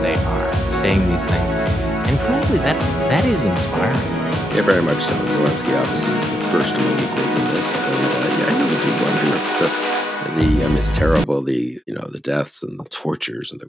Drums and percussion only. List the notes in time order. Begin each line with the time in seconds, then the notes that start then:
0.07 closed hi-hat
0.11 closed hi-hat
0.15 kick, snare, closed hi-hat
0.34 closed hi-hat
0.39 closed hi-hat
0.44 closed hi-hat
0.49 closed hi-hat
0.53 kick, snare, closed hi-hat
0.72 closed hi-hat
0.83 closed hi-hat
0.87 closed hi-hat
0.91 kick, snare, closed hi-hat
1.10 closed hi-hat
1.15 closed hi-hat
1.20 closed hi-hat
1.25 closed hi-hat
1.29 kick, snare, closed hi-hat
1.48 closed hi-hat
1.58 closed hi-hat
1.63 closed hi-hat
1.67 kick, snare, closed hi-hat
1.86 closed hi-hat
1.91 closed hi-hat
1.96 closed hi-hat
2.01 closed hi-hat
2.05 kick, snare, closed hi-hat
2.24 closed hi-hat
2.34 closed hi-hat
2.39 closed hi-hat
2.43 kick, snare, closed hi-hat
2.62 closed hi-hat
2.67 closed hi-hat
2.72 closed hi-hat
2.77 closed hi-hat
2.81 kick, snare, closed hi-hat
3.00 closed hi-hat
3.10 closed hi-hat
3.14 closed hi-hat
3.19 kick, snare, closed hi-hat
3.38 closed hi-hat
3.43 closed hi-hat
3.48 closed hi-hat
3.53 closed hi-hat
3.57 kick, snare, closed hi-hat
3.76 closed hi-hat
3.86 closed hi-hat
3.90 closed hi-hat
3.95 kick, snare, closed hi-hat
4.14 closed hi-hat
4.19 closed hi-hat
4.24 closed hi-hat
4.28 closed hi-hat
4.33 kick, snare, closed hi-hat
4.52 snare, closed hi-hat
4.62 closed hi-hat
4.66 closed hi-hat
4.71 kick, snare, closed hi-hat
4.90 snare, closed hi-hat
4.95 closed hi-hat
5.00 closed hi-hat
5.05 closed hi-hat
5.09 kick, snare, closed hi-hat
5.28 snare, closed hi-hat
5.38 closed hi-hat
5.43 closed hi-hat
5.47 kick, snare, closed hi-hat
5.66 snare, closed hi-hat
5.71 closed hi-hat
5.76 closed hi-hat
5.81 closed hi-hat
5.85 kick, snare, closed hi-hat
6.04 snare, closed hi-hat
6.14 closed hi-hat
6.18 closed hi-hat
6.23 kick, snare, closed hi-hat
6.42 snare, closed hi-hat
6.47 closed hi-hat
6.52 closed hi-hat
6.56 closed hi-hat
6.61 kick, snare, closed hi-hat
6.80 snare, closed hi-hat
6.90 closed hi-hat
6.95 closed hi-hat
6.99 kick, snare, closed hi-hat
7.18 snare, closed hi-hat
7.23 closed hi-hat
7.28 closed hi-hat
7.32 closed hi-hat
7.37 kick, snare, closed hi-hat
7.47 snare
7.56 snare, closed hi-hat
7.66 snare, closed hi-hat
7.70 closed hi-hat
7.75 kick, snare, closed hi-hat
7.85 snare
7.94 snare, closed hi-hat
7.99 closed hi-hat
8.04 snare, closed hi-hat
8.08 closed hi-hat
8.12 kick, snare, closed hi-hat
8.23 snare
8.32 snare, closed hi-hat
8.42 snare, closed hi-hat
8.46 closed hi-hat
8.51 kick, snare, closed hi-hat
8.61 snare
8.70 snare, closed hi-hat
8.75 closed hi-hat
8.80 snare, closed hi-hat
8.84 closed hi-hat
8.89 kick, snare, closed hi-hat
8.99 snare
9.08 snare, closed hi-hat
9.18 snare, closed hi-hat
9.22 closed hi-hat
9.27 kick, snare, closed hi-hat
9.37 snare
9.46 snare, closed hi-hat
9.51 closed hi-hat
9.56 snare, closed hi-hat
9.60 closed hi-hat
9.64 kick, snare, closed hi-hat
9.75 snare
9.83 snare, closed hi-hat
9.94 snare, closed hi-hat
9.98 closed hi-hat
10.41 kick, closed hi-hat, crash
10.59 closed hi-hat
10.70 closed hi-hat
10.74 closed hi-hat
10.78 closed hi-hat
10.97 kick, closed hi-hat
11.02 closed hi-hat
11.08 closed hi-hat
11.12 closed hi-hat
11.16 snare, closed hi-hat